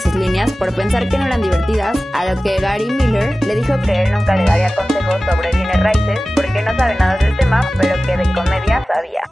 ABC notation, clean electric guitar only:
X:1
M:7/8
L:1/16
Q:1/4=143
K:G#phr
V:1 name="Clean electric guitar"
G A c d c2 A G A c A c2 G | e G B e c2 d B G B c d2 c | G A c d c2 A G A c B d2 A | B2 c B G G B G2 B A G d B |
d2 c d B F B d2 B F G B G | B2 c B G G B G2 B A G d B |]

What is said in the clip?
sus líneas por pensar que no eran divertidas, a lo que Gary Miller le dijo que él nunca le daría consejos sobre bienes raíces porque no sabe nada del tema, pero que de comedia sabía.